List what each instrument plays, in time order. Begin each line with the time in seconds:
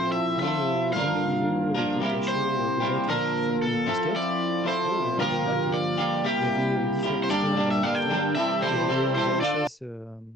Already playing: clean electric guitar F3 C4 E4 A4, overdriven electric guitar C5
0.12 overdriven electric guitar E5
0.39 clean electric guitar F3 C4, overdriven electric guitar E5
0.44 clean electric guitar E4 A4
0.93 clean electric guitar G2 D3 F3 A#3 D4, overdriven electric guitar F5
0.98 clean electric guitar A#4
1.74 clean electric guitar G2 D3 F3 A#3 D4 A#4
2.00 clean electric guitar C3 G3 A#3 E4 G4
2.28 overdriven electric guitar C5
2.80 clean electric guitar C3 G3 A#3 E4 G4
3.07 clean electric guitar A#2 D3 F3 A#3 D4 A4, overdriven electric guitar A#4
3.62 overdriven electric guitar A4
3.86 clean electric guitar F3 C4 E4 A4
4.16 overdriven electric guitar D5
4.64 clean electric guitar F3 C4 E4 A4
4.68 overdriven electric guitar C5
5.18 clean electric guitar G2 D3 F3 A#3 F4 G4, overdriven electric guitar A#4
5.74 overdriven electric guitar D5
5.98 clean electric guitar G2 D3 F3 A#3 F4 G4
6.23 clean electric guitar C3 G3 A#3 E4 G4, overdriven electric guitar G4
7.03 clean electric guitar C3 G3 A#3 E4 G4
7.24 overdriven electric guitar C5
7.29 clean electric guitar G2 D3 G3 A#3 D4 A4, overdriven electric guitar D5
7.55 clean electric guitar G2 D3 G3 A#3 D4 A4
7.71 overdriven electric guitar E5
7.83 clean electric guitar G2 D3 G3 A#3 D4 A4, overdriven electric guitar F5
7.95 overdriven electric guitar G5
8.09 clean electric guitar G2 D3 G3 A#3 D4 A4
8.35 clean electric guitar C3 E3 G3 E4 A4, overdriven electric guitar E5
8.62 clean electric guitar C3 E3 G3 E4 A4, overdriven electric guitar C5
8.89 clean electric guitar C3 E3 G3 E4 A4
9.15 clean electric guitar C3 E3 G3 E4 A4, overdriven electric guitar C5
9.41 clean electric guitar D3 D4 F4 A4, overdriven electric guitar D5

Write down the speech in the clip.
dans, le, dans les niveaux étaient cachés des lettres qui formaient le mosquette. Oh, original, il y avait, il y avait différents scores à atteindre. Il y avait une VHS.